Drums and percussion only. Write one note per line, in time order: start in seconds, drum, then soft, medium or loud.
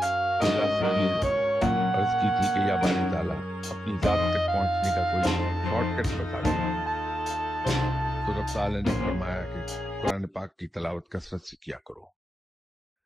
0.02 closed hi-hat medium
0.41 snare medium
0.41 closed hi-hat medium
1.22 kick medium
1.22 closed hi-hat medium
1.61 kick loud
1.61 closed hi-hat medium
2.42 closed hi-hat medium
2.83 snare loud
2.83 closed hi-hat medium
3.63 closed hi-hat medium
4.03 kick loud
4.03 closed hi-hat medium
4.84 closed hi-hat medium
5.23 snare loud
5.23 closed hi-hat medium
6.04 kick medium
6.04 snare soft
6.04 closed hi-hat medium
6.45 kick medium
6.45 closed hi-hat medium
7.26 closed hi-hat medium
7.67 snare loud
7.67 closed hi-hat medium
8.47 closed hi-hat medium
8.87 kick loud
8.87 closed hi-hat medium
9.68 closed hi-hat medium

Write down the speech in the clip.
اللہ سے یہ عرض کی تھی کہ یا باری تعالیٰ، اپنی ذات تک پہنچنے کا کوئی شارٹ کٹ بتا دے۔ تو رب تعالیٰ نے فرمایا کہ قرآن پاک کی تلاوت کثرت سے کیا کرو۔